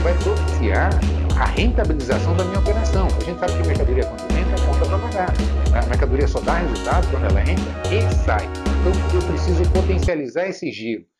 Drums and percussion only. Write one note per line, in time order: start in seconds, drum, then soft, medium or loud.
0.09 snare soft
0.21 snare soft
0.21 closed hi-hat soft
0.21 tambourine medium
0.37 closed hi-hat medium
0.48 closed hi-hat medium
0.75 closed hi-hat soft
0.92 kick medium
0.92 closed hi-hat medium
1.02 snare loud
1.02 closed hi-hat medium
1.30 kick loud
1.30 tambourine medium
1.46 closed hi-hat medium
1.57 kick loud
1.57 closed hi-hat medium
1.84 kick medium
1.84 closed hi-hat soft
2.00 snare soft
2.00 closed hi-hat soft
2.12 snare loud
2.12 closed hi-hat medium
2.39 tambourine medium
2.55 kick loud
2.55 closed hi-hat medium
2.66 closed hi-hat medium
2.93 kick loud
2.93 snare soft
2.93 closed hi-hat soft
3.09 closed hi-hat medium
3.21 closed hi-hat medium
3.48 tambourine medium
3.64 closed hi-hat medium
3.75 kick loud
3.75 closed hi-hat medium
4.02 closed hi-hat soft
4.18 closed hi-hat soft
4.30 snare loud
4.30 closed hi-hat medium
4.46 snare soft
4.57 tambourine medium
4.73 closed hi-hat medium
4.84 closed hi-hat medium
5.12 closed hi-hat soft
5.28 kick medium
5.28 closed hi-hat soft
5.35 snare loud
5.35 closed hi-hat soft
5.39 closed hi-hat medium
5.44 closed hi-hat soft
5.66 kick loud
5.66 tambourine medium
5.82 closed hi-hat medium
5.93 kick loud
5.93 closed hi-hat medium
6.21 kick medium
6.21 closed hi-hat soft
6.37 closed hi-hat soft
6.43 snare soft
6.48 snare loud
6.48 closed hi-hat medium
6.75 tambourine medium
6.84 tambourine medium
6.91 kick loud
6.91 closed hi-hat medium
6.91 tambourine soft
7.03 closed hi-hat medium
7.30 kick loud
7.30 snare soft
7.30 closed hi-hat soft
7.46 closed hi-hat medium
7.57 snare loud
7.57 closed hi-hat medium
7.84 tambourine medium
8.01 closed hi-hat medium
8.12 kick loud
8.12 closed hi-hat medium
8.28 snare medium
8.39 closed hi-hat soft
8.55 closed hi-hat medium
8.66 snare loud
8.66 closed hi-hat medium
8.82 snare soft
8.94 snare soft
8.94 tambourine medium
9.10 closed hi-hat medium
9.21 closed hi-hat medium
9.48 closed hi-hat soft
9.64 kick medium
9.64 closed hi-hat medium
9.75 snare loud
9.75 closed hi-hat medium
10.02 kick loud
10.02 tambourine medium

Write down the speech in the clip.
vai propiciar a rentabilização da minha operação. A gente sabe que mercadoria, quando entra, é conta para pagar. A mercadoria só dá resultado quando ela entra e sai. Então, eu preciso potencializar esse giro.